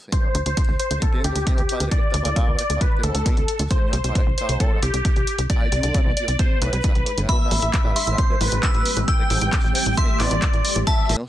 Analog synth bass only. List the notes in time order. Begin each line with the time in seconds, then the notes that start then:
0.35 D2
0.46 D2
0.68 D2
0.91 D2
1.24 D2
1.36 D2
1.58 D2
1.80 D2
2.14 D2
2.25 D2
2.47 D2
2.70 D2
3.03 D2
3.15 D2
3.37 D2
3.59 D2
3.93 C2
4.04 C2
4.27 C2
4.49 C2
4.82 C2
4.94 C2
5.16 C2
5.38 C2
5.72 C2
5.83 C2
6.06 C2
6.28 C2
6.62 C2
6.73 C2
6.95 C2
7.18 G1
7.51 A1
7.62 A1
7.85 A1
8.07 A1
8.41 A1
8.52 A1
8.74 A1
8.97 A1
9.30 A1
9.42 A1
9.64 A1
9.86 A1
10.20 A1
10.31 A1
10.53 A1
10.76 A1
11.09 A1